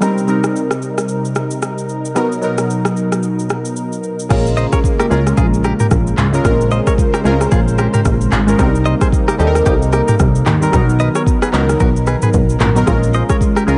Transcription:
Already playing: analog synth pad A#4
0.00 analog synth pad C3 D#4, synth keys G3 C4 D#4 A#4, cross-stick, shaker
0.18 shaker
0.27 synth keys G3 C4 D#4 A#4, shaker
0.44 cross-stick, shaker
0.56 shaker
0.71 cross-stick, shaker
0.82 shaker
0.98 cross-stick, shaker
1.08 shaker
1.25 shaker
1.35 cross-stick, shaker
1.51 shaker
1.62 cross-stick, shaker
1.78 shaker
1.89 shaker
2.05 shaker
2.15 analog synth pad B2, synth keys F#3 B3 D#4 A#4, cross-stick, shaker
2.32 shaker
2.41 synth keys F#3 B3 D#4 A#4, shaker
2.58 cross-stick, shaker
2.70 shaker
2.85 cross-stick, shaker
2.97 shaker
3.12 cross-stick, shaker
3.23 shaker
3.39 shaker
3.50 cross-stick, shaker
3.65 shaker
3.76 shaker
3.92 shaker
4.03 shaker
4.19 shaker
4.29 analog synth bass A#1, analog synth pad C#3 G#3 A#3, synth keys G#3 C#4 F4 A#4, kick, cross-stick, crash, shaker
4.47 shaker
4.57 clean electric guitar C5 D#5, shaker
4.72 clean electric guitar A#4 C#5, kick, cross-stick, shaker
4.84 kick, shaker
4.99 clean electric guitar G4 A#4, cross-stick, shaker
5.10 analog synth bass C#2, synth keys G#3 C#4 F4 A#4, clean electric guitar F4 G#4, shaker
5.27 cross-stick, shaker
5.37 analog synth bass A#1, clean electric guitar F4 G#4, kick, shaker
5.54 shaker
5.64 clean electric guitar G4 A#4, cross-stick, shaker
5.80 clean electric guitar G4 A#4, mid tom, shaker
5.91 analog synth bass A#1, kick, cross-stick, shaker
6.07 shaker
6.18 analog synth bass C#2, clean electric guitar F4 G#4, clap, mid tom, shaker
6.32 synth keys G#3 C#4 F4 A#4, shaker
6.44 analog synth bass A#1, synth keys G#3 C4 F4 A#4, analog synth pad C5, kick, cross-stick, shaker
6.51 synth keys C#4
6.61 shaker
6.71 clean electric guitar C5 D#5, shaker
6.87 clean electric guitar A#4 C#5, kick, cross-stick, shaker
6.98 kick, shaker
7.14 clean electric guitar G4 A#4, cross-stick, shaker
7.24 analog synth bass C#2, synth keys G#3 C4 F4 A#4, clean electric guitar F4 G#4, shaker
7.31 synth keys C#4
7.41 cross-stick, shaker
7.51 analog synth bass A#1, clean electric guitar F4 G#4, kick, shaker
7.68 shaker
7.78 clean electric guitar G4 A#4, cross-stick, shaker
7.94 clean electric guitar G4 A#4, mid tom, shaker
8.05 analog synth bass A#1, kick, cross-stick, shaker
8.21 shaker
8.32 analog synth bass G#1, clean electric guitar F4 G#4, clap, mid tom, shaker
8.47 synth keys G#3 C#4 F4 A#4, shaker
8.58 analog synth bass C2, analog synth pad C3 A#3 D#4, synth keys G3 C4 D#4 A#4, kick, cross-stick, shaker
8.75 shaker
8.85 clean electric guitar C5 D#5, shaker
9.01 clean electric guitar G#4 C5, kick, cross-stick, shaker
9.12 kick, shaker
9.28 clean electric guitar G4 A#4, cross-stick, shaker
9.38 analog synth bass D#2, synth keys G3 C4 D#4 A4, clean electric guitar D#4 G4, shaker
9.47 synth keys A#4
9.55 cross-stick, shaker
9.66 analog synth bass C2, clean electric guitar D#4 G4, kick, shaker
9.82 shaker
9.93 clean electric guitar G4 A#4, cross-stick, shaker
10.08 clean electric guitar G4 A#4, mid tom, shaker
10.19 analog synth bass C2, kick, cross-stick, shaker
10.35 shaker
10.46 analog synth bass D#2, clean electric guitar D#4 G4, clap, mid tom, shaker
10.61 synth keys G3 C4 D#4 A#4, shaker
10.72 analog synth bass B1, analog synth pad D#3 B3 A#4, synth keys F#3 B3 D#4 A#4, kick, cross-stick, shaker
10.89 shaker
11.00 clean electric guitar B4 D#5, shaker
11.15 clean electric guitar A#4 C#5, cross-stick, shaker
11.26 kick, shaker
11.42 clean electric guitar G#4 B4, cross-stick, shaker
11.52 analog synth bass C#2, synth keys F#3 B3 D#4 A#4, clean electric guitar F#4 A#4, clap, shaker
11.69 cross-stick, shaker
11.80 analog synth bass B1, clean electric guitar F#4 A#4, kick, shaker
11.96 shaker
12.07 clean electric guitar G#4 B4, cross-stick, shaker
12.22 clean electric guitar G#4 B4, mid tom, shaker
12.33 analog synth bass B1, kick, shaker
12.49 shaker
12.60 analog synth bass A#1, clean electric guitar F#4 A#4, clap, mid tom, shaker
12.75 synth keys F#3 B3 D#4 A#4, shaker
12.86 analog synth bass A#1, analog synth pad C#3 G#3, synth keys G#3 C#4 F4 A#4, kick, cross-stick, shaker
13.03 shaker
13.14 clean electric guitar C5 D#5, shaker
13.29 clean electric guitar A#4 C#5, kick, cross-stick, shaker
13.41 kick, shaker
13.56 clean electric guitar G4 A#4, cross-stick, shaker
13.67 analog synth bass C#2, synth keys G#3 C#4 F4 A#4, clean electric guitar F4 G#4, shaker

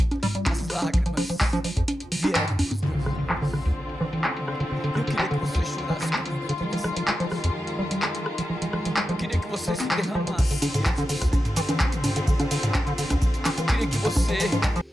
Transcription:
0.11 closed hi-hat, high conga
0.23 acid bass G3, mid tom, open hi-hat
0.35 acid bass G3, closed hi-hat
0.46 acid bass F4, kick, clap, closed hi-hat, high conga
0.58 acid bass D#3, closed hi-hat
0.70 acid bass F3, cross-stick, open hi-hat
0.82 acid bass F3, closed hi-hat, high conga
0.93 acid bass F3, kick, closed hi-hat
1.06 acid bass F3, closed hi-hat
1.17 acid bass F3, cross-stick, open hi-hat, high conga
1.29 acid bass F3, closed hi-hat
1.41 acid bass G#3, kick, clap, open hi-hat
1.53 acid bass F3, closed hi-hat, high conga
1.64 acid bass F3, open hi-hat
1.76 acid bass F2, kick, closed hi-hat
1.88 closed hi-hat, high conga
2.00 closed hi-hat
2.12 acid bass F3, open hi-hat
2.24 acid bass D#4, clap, closed hi-hat, high conga
2.35 acid bass F3, clap, closed hi-hat, mid tom
2.47 acid bass F2, closed hi-hat
2.59 acid bass F2, open hi-hat, high conga
2.71 acid bass C4, closed hi-hat, mid tom
2.82 acid bass D3, string section D3 C4 F4, impact
2.95 acid bass D3, closed hi-hat
3.06 acid bass D3, cross-stick
3.18 acid bass D3, closed hi-hat
3.30 acid bass F3, clap
3.42 acid bass D3, closed hi-hat
3.53 acid bass D3, cross-stick
3.65 acid bass D2, closed hi-hat
3.89 closed hi-hat
4.00 acid bass E3
4.13 acid bass E3, closed hi-hat
4.24 acid bass D4, clap
4.36 acid bass C3, closed hi-hat
4.48 acid bass D3, cross-stick
4.60 acid bass D3, closed hi-hat
4.71 acid bass D3
4.84 acid bass D3, closed hi-hat
4.95 acid bass D3, cross-stick
5.07 acid bass D3, closed hi-hat
5.19 acid bass F3, clap
5.31 acid bass D3, closed hi-hat
5.42 acid bass D3
5.55 acid bass D2, closed hi-hat
5.78 closed hi-hat
5.90 acid bass E3
6.02 acid bass E3, clap, closed hi-hat
6.13 acid bass D4, clap
6.25 acid bass C3, closed hi-hat
6.37 acid bass D3
6.49 acid bass D3, closed hi-hat
6.60 string section D#3 G#3, acid bass F3
6.73 acid bass F3, closed hi-hat
6.84 acid bass F3, cross-stick
6.96 acid bass F3, closed hi-hat
7.08 acid bass G#3, clap
7.20 acid bass F3, closed hi-hat
7.31 acid bass F3, cross-stick
7.44 acid bass F2, closed hi-hat
7.67 closed hi-hat
7.79 acid bass G3
7.91 acid bass G3, closed hi-hat
8.02 acid bass F4, clap
8.14 acid bass D#3, closed hi-hat
8.26 acid bass F3, cross-stick
8.38 acid bass F3, closed hi-hat
8.49 acid bass F3
8.62 acid bass F3, closed hi-hat
8.73 acid bass F3, cross-stick
8.85 acid bass F3, closed hi-hat
8.96 acid bass G#3, clap
9.09 acid bass F3, closed hi-hat
9.20 acid bass F3
9.33 acid bass F2, closed hi-hat
9.56 closed hi-hat
9.67 acid bass F3
9.80 acid bass C4, clap, closed hi-hat
9.91 acid bass F3, clap
10.03 acid bass F4, closed hi-hat
10.15 acid bass F3
10.27 acid bass F3, closed hi-hat
10.38 acid bass D3, string section D3 C4 F4, kick, crash, ride, cabasa
10.51 acid bass D3, closed hi-hat, cabasa
10.62 acid bass D3, open hi-hat, ride, high conga, cabasa
10.74 acid bass D3, closed hi-hat, mid tom, cabasa
10.85 acid bass F3, kick, clap, ride, cabasa
10.98 acid bass D3, closed hi-hat, high conga, cabasa
11.09 acid bass D3, open hi-hat, ride, cabasa
11.21 acid bass D2, kick, cross-stick, closed hi-hat, cabasa
11.33 kick, ride, high conga, cabasa
11.45 closed hi-hat, mid tom, cabasa
11.56 acid bass E3, open hi-hat, ride, cabasa
11.69 acid bass E3, closed hi-hat, high conga, cabasa
11.80 acid bass D4, kick, clap, ride, cabasa
11.92 acid bass C3, closed hi-hat, cabasa
12.04 acid bass D3, mid tom, open hi-hat, ride, high conga, cabasa
12.16 acid bass D3, closed hi-hat, cabasa
12.27 acid bass D3, kick, ride, cabasa
12.40 acid bass D3, closed hi-hat, high conga, cabasa
12.51 acid bass D3, open hi-hat, ride, cabasa
12.63 acid bass D3, closed hi-hat, mid tom, cabasa
12.74 acid bass F3, kick, clap, ride, high conga, cabasa
12.87 acid bass D3, closed hi-hat, cabasa
12.98 acid bass D3, open hi-hat, ride, cabasa
13.10 acid bass D2, kick, cross-stick, closed hi-hat, high conga, cabasa
13.22 kick, ride, cabasa
13.34 closed hi-hat, cabasa
13.45 acid bass E3, cross-stick, clap, open hi-hat, ride, high conga, cabasa
13.58 acid bass E3, closed hi-hat, cabasa
13.69 acid bass D4, kick, clap, ride, cabasa
13.81 acid bass C3, closed hi-hat, high conga, cabasa
13.93 acid bass D3, mid tom, open hi-hat, ride, cabasa
14.05 acid bass D3, cross-stick, closed hi-hat, cabasa
14.16 string section D#3 G#3, acid bass F3, kick, ride, high conga, cabasa
14.29 acid bass F3, closed hi-hat, cabasa
14.40 acid bass F3, open hi-hat, ride, cabasa
14.52 acid bass F3, closed hi-hat, mid tom, high conga, cabasa
14.63 acid bass G#3, kick, clap, ride, cabasa
14.76 acid bass F3, closed hi-hat, cabasa

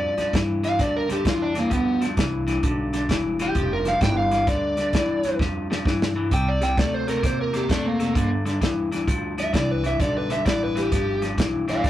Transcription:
Already playing: upright bass F2, clean electric guitar G2 F3, electric slide guitar D5
0.17 clean electric guitar G2 F3, muted upright bass stroke, snare, closed hi-hat
0.33 upright bass G2, clean electric guitar G2 E3, kick, snare, closed hi-hat
0.63 clean electric guitar G2 E3, electric slide guitar F5, snare, closed hi-hat
0.78 upright bass D2, clean electric guitar G2 D3, electric slide guitar D5, kick, snare, closed hi-hat
0.96 electric slide guitar A#4
1.09 clean electric guitar G2 D3, electric slide guitar G4, muted upright bass stroke, snare, closed hi-hat
1.25 upright bass F2, clean electric guitar G2 E3, electric slide guitar F4, kick, snare, closed hi-hat
1.42 electric slide guitar D4
1.54 clean electric guitar G2 E3, snare, closed hi-hat
1.59 electric slide guitar A#3
1.70 upright bass D2, clean electric guitar G2 F3, electric slide guitar B3, kick, closed hi-hat
2.01 clean electric guitar G2 F3, snare, closed hi-hat
2.17 upright bass C2, clean electric guitar G2 E3, kick, snare, closed hi-hat
2.47 clean electric guitar G2 E3, snare, closed hi-hat
2.63 upright bass B1, clean electric guitar G2 D3, kick, closed hi-hat
2.93 clean electric guitar G2 D3, snare, closed hi-hat
3.09 upright bass E1, clean electric guitar G2 E3, kick, snare, closed hi-hat
3.39 clean electric guitar G2 E3, electric slide guitar G4, snare, closed hi-hat
3.55 upright bass F1, clean electric guitar G2 F3, kick, closed hi-hat
3.73 electric slide guitar A#4
3.85 clean electric guitar G2 F3, electric slide guitar F5, snare, closed hi-hat
4.01 upright bass G1, clean electric guitar G2 E3, electric slide guitar G5, kick, snare, closed hi-hat
4.17 electric slide guitar F5
4.31 clean electric guitar G2 E3, snare, closed hi-hat
4.47 upright bass D2, clean electric guitar G2 D3, electric slide guitar D5, kick, snare, closed hi-hat
4.77 clean electric guitar G2 D3, snare, closed hi-hat
4.93 upright bass E2, clean electric guitar G2 E3, kick, snare, closed hi-hat
5.23 clean electric guitar G2 E3, muted upright bass stroke, snare, closed hi-hat
5.39 upright bass F2, clean electric guitar G2 F3, kick, snare
5.70 clean electric guitar G2 F3, snare
5.85 clean electric guitar G2 E3, upright bass G2, kick, snare
6.02 snare
6.15 clean electric guitar G2 E3
6.31 upright bass C2, clean electric guitar C3 G3, electric slide guitar G5, kick, closed hi-hat
6.48 electric slide guitar D5
6.61 clean electric guitar C3 G3, electric slide guitar G5, snare, closed hi-hat
6.77 upright bass D2, clean electric guitar C3 A3, electric slide guitar D5, kick, snare, closed hi-hat
6.94 electric slide guitar C5
7.07 clean electric guitar C3 A3, electric slide guitar A#4, snare, closed hi-hat
7.23 upright bass E2, clean electric guitar C3 A#3, electric slide guitar C5, kick, snare, closed hi-hat
7.41 electric slide guitar A#4
7.53 clean electric guitar C3 A#3, electric slide guitar G4, snare, closed hi-hat
7.69 upright bass F2, clean electric guitar C3 A3, electric slide guitar D4, kick, snare, closed hi-hat
7.86 electric slide guitar A#3
7.99 clean electric guitar C3 A3, snare, closed hi-hat
8.15 clean electric guitar G2 D3, upright bass G2, kick, closed hi-hat
8.45 clean electric guitar G2 D3, snare, closed hi-hat
8.61 upright bass E2, clean electric guitar G2 E3, kick, snare, closed hi-hat
8.92 clean electric guitar G2 E3, snare, closed hi-hat
9.07 upright bass D2, clean electric guitar G2 F3, kick, closed hi-hat
9.38 clean electric guitar G2 F3, electric slide guitar E5, snare, closed hi-hat
9.53 upright bass C2, clean electric guitar G2 E3, electric slide guitar D5, kick, snare, closed hi-hat
9.71 electric slide guitar B4
9.84 clean electric guitar G2 E3, electric slide guitar E5, snare, closed hi-hat
10.00 upright bass B1, clean electric guitar G2 D3, electric slide guitar D5, kick, snare, closed hi-hat
10.17 electric slide guitar B4
10.30 clean electric guitar G2 D3, electric slide guitar E5, snare, closed hi-hat
10.45 upright bass A1, clean electric guitar G2 E3, electric slide guitar D5, kick, snare, closed hi-hat
10.63 electric slide guitar B4
10.75 clean electric guitar G2 E3, electric slide guitar G4, snare, closed hi-hat
10.92 upright bass G1, clean electric guitar G2 F3, kick, snare, closed hi-hat
11.22 clean electric guitar G2 F3, snare, closed hi-hat
11.37 upright bass B1, clean electric guitar G2 E3, kick, snare, closed hi-hat
11.68 clean electric guitar G2 E3, electric slide guitar D5 F5, snare, closed hi-hat
11.83 upright bass D2, clean electric guitar G2 D3, electric slide guitar F4 D5, kick, snare, closed hi-hat

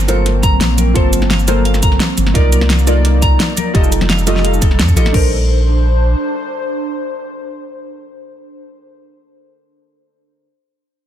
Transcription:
Already playing: sub bass G1, analog synth pad F#3 A#3 C4, synth stab F4 A#4 C5 A5
0.08 synth stab F4 A4 A#4 C5, clean electric guitar A4, closed hi-hat, high bongo, shaker
0.26 snare, closed hi-hat
0.43 clean electric guitar A#5, kick, closed hi-hat, shaker
0.61 sub bass A#1, snare, closed hi-hat
0.78 clean electric guitar A#4, closed hi-hat, high conga, shaker
0.94 sub bass G1, synth stab A#3 F4 C5 A5, clean electric guitar A4, kick, closed hi-hat
1.13 closed hi-hat, shaker
1.22 snare, high bongo
1.30 clean electric guitar F5, snare, closed hi-hat
1.39 shaker
1.47 clean electric guitar A#3, synth stab F4 A4 A#4 C5, closed hi-hat, high bongo, shaker
1.65 clean electric guitar F5, closed hi-hat
1.74 snare, shaker
1.83 clean electric guitar A#5, kick, closed hi-hat, shaker
1.92 snare
2.00 snare, closed hi-hat
2.17 sub bass G1, closed hi-hat, high conga, shaker
2.27 snare
2.34 sub bass C2, analog synth pad A#3 D#4 D5, synth stab D#4 F4 A#4 D5, clean electric guitar A#4, kick, closed hi-hat
2.52 clean electric guitar A#4, closed hi-hat, shaker
2.61 snare, high bongo
2.70 snare, closed hi-hat
2.79 shaker
2.87 synth stab D#4 F4 A#4 D5, clean electric guitar A4, closed hi-hat, high bongo, shaker
3.05 snare, closed hi-hat
3.22 clean electric guitar A#5, kick, closed hi-hat, shaker
3.40 snare, closed hi-hat
3.57 clean electric guitar A#4, closed hi-hat, high conga, shaker
3.74 sub bass F1, analog synth pad G3 A4, synth stab F4 G4 A4 D#5, clean electric guitar A4, kick, closed hi-hat
3.84 shaker
3.92 closed hi-hat, shaker
4.01 snare, high bongo, high conga
4.10 clean electric guitar F5, snare, closed hi-hat
4.19 shaker
4.27 clean electric guitar A3, synth stab F4 G4 A4 D#5, closed hi-hat, high bongo, shaker
4.36 snare
4.45 clean electric guitar F5, closed hi-hat
4.54 shaker
4.62 sub bass F1, clean electric guitar A4, kick, closed hi-hat, shaker
4.71 snare
4.79 sub bass F2, clean electric guitar A4, snare, closed hi-hat
4.88 kick, shaker
4.96 sub bass A1, synth stab F4 G4 A4 D#5, clean electric guitar A4, closed hi-hat, high conga, shaker
5.05 snare, high conga
5.12 sub bass A#1, synth stab D4 A4 A#4 C5, analog synth pad D4 C5, clean electric guitar A#4, kick, crash

